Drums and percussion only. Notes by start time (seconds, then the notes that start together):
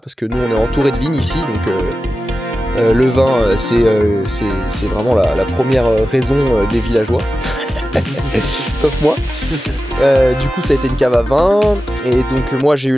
4.25 kick, closed hi-hat
4.50 closed hi-hat
4.75 kick, snare, closed hi-hat
4.99 closed hi-hat
5.24 kick, closed hi-hat
5.48 closed hi-hat
5.73 kick, snare, closed hi-hat
5.97 closed hi-hat
6.22 kick, closed hi-hat
6.47 closed hi-hat
6.71 kick, snare, closed hi-hat
6.96 closed hi-hat
7.20 kick, snare, closed hi-hat
7.45 snare, closed hi-hat
7.69 kick, snare, closed hi-hat
7.94 snare, closed hi-hat
8.06 snare
8.18 kick, closed hi-hat, crash
8.43 closed hi-hat
8.68 kick, snare, closed hi-hat
8.92 closed hi-hat
9.17 kick, closed hi-hat
9.42 closed hi-hat
9.66 kick, snare, closed hi-hat
9.91 closed hi-hat
10.15 kick, closed hi-hat
10.40 closed hi-hat
10.64 kick, snare, closed hi-hat
10.89 closed hi-hat
11.14 kick, closed hi-hat
11.38 closed hi-hat
11.63 kick, snare, closed hi-hat
11.87 closed hi-hat
12.12 kick, closed hi-hat
12.37 closed hi-hat